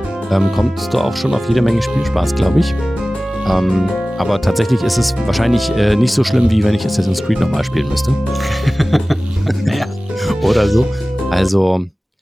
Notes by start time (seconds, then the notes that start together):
0.03 G2 E3 G3 C4 E4 F4 C5, short guiro, maracas
0.22 E4, muted nylon-string guitar stroke, high bongo, long guiro, maracas
0.40 G3 C4 E4 E5, high bongo, maracas
0.58 F2, high bongo, low bongo, short guiro, maracas
0.77 E3 G3 C4 E4 F4 G#4, high bongo, short guiro, maracas
0.95 C3 F3 G#3 C4 F4, high bongo, long guiro, maracas
1.14 high bongo, maracas
1.32 F4 G#4, high bongo, short guiro, maracas
1.50 C2 F3 G#3 C4 F4, short guiro, maracas
1.68 C5, muted nylon-string guitar stroke, high bongo, long guiro, maracas
1.87 G#3 C4 F4 G#4, high bongo, maracas
2.04 C#2, high bongo, low bongo, short guiro, maracas
2.23 F3 G#3 C4 F4 G#4, high bongo, short guiro, maracas
2.41 C#3 F3 G#3 C#4 F4, high bongo, long guiro, maracas
2.60 C#4, high bongo, maracas
2.78 A#4, high bongo, short guiro, maracas
2.96 G#1 F3 G#3 C#4 F4 G#4 C5, short guiro, maracas
3.15 C#5, muted nylon-string guitar stroke, high bongo, long guiro, maracas
3.33 G#3 C#4 F4 C#5, high bongo, maracas
3.51 A#1, high bongo, low bongo, short guiro, maracas
3.69 F3 G#3 C#4 F4 A#4, high bongo, short guiro, maracas
3.88 F3 A#3 C#4 F4 C5, high bongo, long guiro, maracas
4.06 high bongo, maracas
4.25 F4 G#4, high bongo, short guiro, maracas
4.42 F2 A#3 C#4 F4 A#4 C5, short guiro, maracas
4.61 C#5, muted nylon-string guitar stroke, high bongo, long guiro, maracas
4.79 C#4 F4 A#4 C5, high bongo, maracas
4.97 C2, high bongo, low bongo, short guiro, maracas
5.16 A#3 C#4 E4 F4 G4 C5, high bongo, short guiro, maracas
5.34 C3 E3 G3 C4 E4, high bongo, long guiro, maracas
5.53 E4, high bongo, maracas
5.71 high bongo, short guiro, maracas
5.89 G2 E3 G3 C4 E4 C5, short guiro, maracas
6.08 muted nylon-string guitar stroke, high bongo, long guiro, maracas
6.26 G3 C4 E4 E5, high bongo, maracas
6.44 F2, high bongo, low bongo, short guiro, maracas
6.62 E3 G3 C4 E4 G#4, high bongo, short guiro, maracas
6.80 C3 F3 G#3 C4 F4, high bongo, long guiro, maracas
6.99 high bongo, maracas
7.17 A#4, high bongo, short guiro, maracas
7.35 C2 F3 G#3 C4 F4 G#4, short guiro, maracas
7.53 C5, muted nylon-string guitar stroke, high bongo, long guiro, maracas
7.71 G#3 C4 F4, high bongo, maracas
7.90 C#2 C5, high bongo, low bongo, short guiro, maracas
8.08 F3 G#3 C4 F4, high bongo, short guiro, maracas
8.26 C#3 F3 G#3 C#4 F4 C#5, high bongo, long guiro, maracas
8.45 high bongo, maracas
8.63 high bongo, short guiro, maracas
8.81 F2 F3 G#3 C#4 F4, short guiro, maracas
8.99 muted nylon-string guitar stroke, high bongo, long guiro, maracas
9.18 G#3 C#4 F4, high bongo, maracas
9.36 G2, high bongo, low bongo, short guiro, maracas
9.54 F3 G#3 C#4 F4, high bongo, short guiro, maracas
9.72 G3 B3 F4, high bongo, long guiro, maracas
9.91 high bongo, maracas
10.09 B4, high bongo, short guiro, maracas
10.27 D2 B3 F4 A4, short guiro, maracas
10.45 B4, muted nylon-string guitar stroke, high bongo, long guiro, maracas
10.63 B3 F4, high bongo, maracas
10.82 C2 B4, high bongo, low bongo, short guiro, maracas
11.00 B3 F4, high bongo, short guiro, maracas
11.18 C3 E3 G3 C4 E4 C5, high bongo, long guiro, maracas
11.37 high bongo, maracas